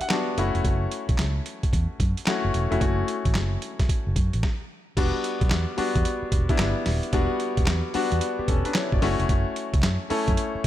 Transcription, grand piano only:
Already playing: G3 B3 D4 F#4 E5
0.01 F#5
0.10 G3 B3 D4 F#4 A5
0.38 A3 C#4 E4 F#4 B5
2.27 A3 C#4 E4 F#4
2.71 A3 C#4 E4 F#4
2.80 A3 C#4 E4 F#4
4.97 G3 B3 D4 F#4
5.77 G3 B3 D4 F#4
6.49 G3 B3 D4 E4
7.13 G3 B3 D4 F#4
7.94 G3 B3 D4 F#4
8.39 B3 G4
8.49 C#4 A4
8.65 D4 B4
8.75 E4 C#5
8.93 F#4 D5
9.02 A3 C#4 E4 F#4
10.10 A3 C#4 E4 A4

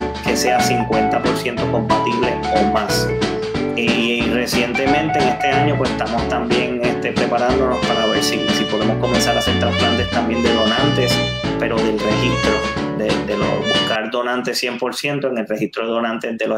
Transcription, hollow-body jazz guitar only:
0.25 B2 F#3 A3 D4 F#4
0.58 B2 F#3 A3 D4 F#4
0.92 E3 G3 C#4 E4 A4
1.23 E3 G3 C#4 E4 A4
1.57 E3 G3 C#4 E4 A4
1.89 E3 G3 C#4 E4 A4
2.22 D3 F#3 A3 E4 F#4
2.55 D3 F#3 A3 E4 F#4
2.89 D3 F#3 A3 E4 F#4
3.21 D3 F#3 A3 E4 F#4
3.54 D3 G3 B3 D4 G4
3.87 D3 G3 B3 D4 G4
4.19 D3 G3 B3 D4 G4
4.52 D3 G3 B3 D4 G4
4.86 C#3 E3 A3 C#4 A4
5.18 C#3 E3 A3 C#4 A4
5.53 C#3 E3 A3 C#4 A4
5.84 C#3 E3 A3 C#4 A4
6.18 D3 F#3 A3 C#4 F#4
6.50 D3 F#3 A3 C#4 F#4
6.84 D3 F#3 A3 C#4 F#4
7.17 D3 F#3 A3 C#4 F#4
7.49 D3 F#3 A3 D4 F#4
7.82 D3 F#3 A3 D4 F#4
8.15 D3 F#3 A3 D4 F#4
8.47 D3 F#3 A3 D4 F#4
8.81 B2 F#3 A3 D4 F#4
9.14 B2 F#3 A3 D4 F#4
9.47 B2 F#3 A3 D4 F#4
9.80 B2 F#3 A3 D4 F#4
10.13 E3 B3 D4 G#4
10.45 E3 B3 D4 G#4
10.77 E3 B3 D4 G#4
11.10 E3 B3 D4 G#4
11.43 E3 G3 C#4 E4 A4
11.76 E3 G3 C#4 E4 A4
12.10 E3 G3 C#4 E4 A4
12.43 E3 G3 C#4 E4 A4
12.76 D3 F#3 A3 D4 F#4 B4
13.09 D3 F#3 A3 D4 F#4 B4
13.41 D3 F#3 A3 D4 F#4 B4
13.74 D3 F#3 A3 D4 F#4 B4

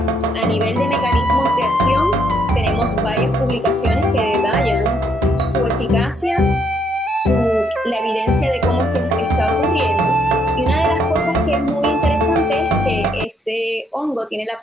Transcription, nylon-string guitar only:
Already playing: A2 A3 C4 F4
0.43 G2 F3 B3 D4
0.77 F3 B3 D4
1.13 D3
1.29 F3 B3 D4
1.80 G2 F3 B3 D4
2.13 F3 B3 D4
2.49 D3
2.66 F3 B3 D4
3.17 C3 B3 E4 G4
3.66 B3 E4 G4
3.85 G2
4.02 B3 E4 G4
4.33 B3 E4 G4
4.54 C3
4.71 B3 E4 G4
5.22 G2 B3 E4 G4
5.55 B3 E4 G4
5.89 G3 B3 C4
6.38 G3 B3 C4
7.25 G3 B3 C4
8.27 G3 B3 C4
8.62 F3 C4 D4 A4
9.12 C4 D4 A4
9.33 C3
9.50 C4 D4 A4
10.00 F3 C4 D4 A4
10.32 C4 D4 A4
10.68 C3
10.86 C4 D4 A4
11.35 D3 C4 F4 A4
11.84 C4 F4 A4
12.03 A2
12.21 C4 F4 A4
12.72 G2 F3 B3 D#4
13.21 F3

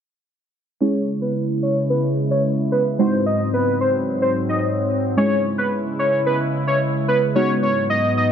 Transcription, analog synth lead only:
0.81 C#5
1.22 B4
1.63 C#5
1.90 B4
2.31 C#5
2.72 B4
2.99 C5
3.26 D#5
3.54 B4
3.81 C5
4.22 C5
4.49 D#5
5.17 C#5
5.58 B4
5.99 C#5
6.26 B4
6.67 C#5
7.08 B4
7.35 C#5
7.63 C#5
7.90 D#5
8.17 D#5

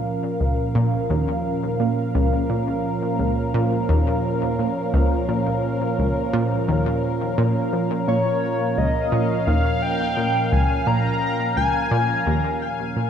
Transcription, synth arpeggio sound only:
0.40 C#2
0.75 A#2
1.10 D#2
1.80 A#2
2.15 C#2
2.50 A#2
3.19 C#2
3.54 A#2
3.89 D#2
4.59 A#2
4.94 C#2
5.29 A#2
5.99 C#2
6.33 A#2
6.68 D#2
7.38 A#2
7.73 F3
8.08 A#2
8.78 C#2
9.12 A#2
9.47 D#2
10.17 A#2
10.52 C#2
10.87 A#2
11.57 C#2
11.91 A#2
12.26 D#2
12.96 A#2

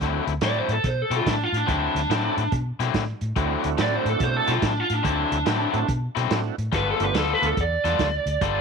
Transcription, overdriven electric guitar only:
0.00 D3 F#3 C4 E4
0.42 D3 F#3 C4 E4
1.11 D3 F#3 C4 E4
1.67 D3 F#3 C4 E4
2.10 D3 F#3 C4 E4
2.80 D3 F#3 C4 E4
3.36 D3 F#3 C4 E4
3.78 D3 F#3 C4 E4
4.47 D3 F#3 C4 E4
5.03 D3 F#3 C4 E4
5.46 D3 F#3 C4 E4
6.15 D3 F#3 C4 E4
6.72 G3 B3 F4 A4
7.14 G3 B3 F4 A4
7.84 G3 B3 F4 A4
8.42 G3 B3 F4 A4

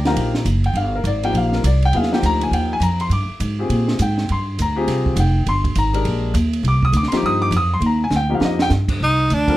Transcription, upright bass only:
Already playing: D2
0.16 A#1
0.45 F#1
0.73 G1
1.04 G#1
1.33 A#1
1.64 C2
1.93 D#2
2.22 D2
2.51 D#2
2.80 F2
3.09 G2
3.29 muted upright bass stroke
3.40 G#2
3.69 A#2
3.99 G#2
4.30 G2
4.59 D2
4.87 C2
5.16 F1
5.46 G1
5.76 G#1
6.05 A#1
6.34 D#2
6.63 C2
6.93 D2
7.12 muted upright bass stroke
7.23 G2
7.51 F2
7.80 D#2
8.10 D2
8.40 F2
8.70 G2
9.00 C2
9.30 D2

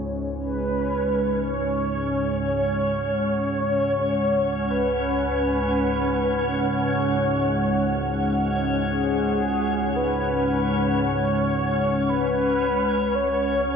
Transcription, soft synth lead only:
0.40 B4
1.45 C#5
2.55 C#5
4.70 B4
6.83 C#5
8.91 G#4
9.96 B4
11.01 C#5
12.09 B4
13.15 C#5

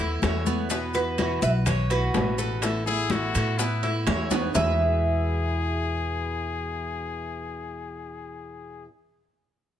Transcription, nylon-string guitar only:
0.00 A3 B3 E4
0.22 E3 A3 B3 E4
0.70 B2 E3 B3 E4 F#4
0.94 B3 E4 F#4
1.18 B2 E3 B3 E4 F#4
1.41 B3 E4 F#4
1.66 muted nylon-string guitar stroke
1.90 B3 E4 F#4
2.14 B2 E3 B3 E4 F#4
2.62 E3 A3 B3 E4
2.86 A3 B3 E4
3.10 E3 A3 B3 E4
3.35 A3 B3 E4
3.59 muted nylon-string guitar stroke
3.83 A3 B3 E4
4.07 E3 A3 B3 E4
4.53 E2 B2 E3 G#3 B3 E4

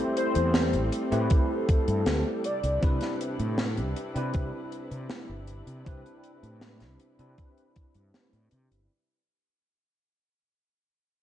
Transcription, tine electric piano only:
Already playing: A3 C4 E4 G4 B4 C5
1.11 A3 C4 E4 G4 B4
2.81 C4 D4 E4 G4 B4
4.14 C4 D4 E4 G4 B4
5.85 C4 D4 E4 G4 B4
7.19 C4 D4 E4 G4 B4

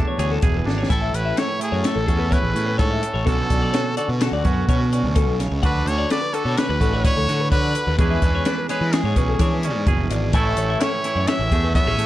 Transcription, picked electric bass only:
0.18 D2
0.43 E1
0.65 G#1
0.90 A1
1.13 A1
1.72 F#2
1.96 A1
2.08 E2
2.43 A1
2.55 A2
3.14 A1
3.27 B1
3.50 B1
4.09 B2
4.32 D2
4.45 F#2
4.69 B2
5.03 D2
5.27 B1
5.51 C#2
5.63 D2
5.86 D2
6.45 B2
6.69 D2
6.81 A1
7.17 D2
7.29 D3
7.87 D#2
7.99 E2
8.22 E2
8.81 E3
9.04 G#2
9.16 B1
9.39 E3
9.75 G#2
9.87 F#1
10.10 G#1
10.33 A1
10.56 A1
11.16 F#2
11.39 A1
11.51 E2
11.86 A1
11.98 A2

